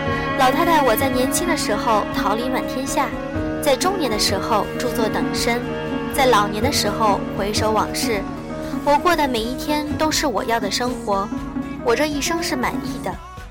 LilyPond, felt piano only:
\new Staff \with { instrumentName = "Felt piano" } { \time 7/4 \key ees \minor \tempo 4 = 128 bes8 ees'8 des'4 ees'8 ees'8 des'4 ees'8 des'8 ees'4 ees'8 c'8 | ees'4 des'8 ges'8 ees'4 ees'8 des'8 des'4 ees'8 des'8 ees'4 | bes8 ees'8 des'4 ees'8 ees'8 des'4 ees'8 des'8 ees'4 ees'8 c'8 | des'4 c'8 des'8 bes4 des'8 des'8 ees'4 f'8 ges'8 des'4 | }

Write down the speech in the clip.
：“老太太，我在年轻的时候桃李满天下，在中年的时候著作等身。”在老年的时候回首往事，我过的每一天都是我要的生活，我这一生是满意的，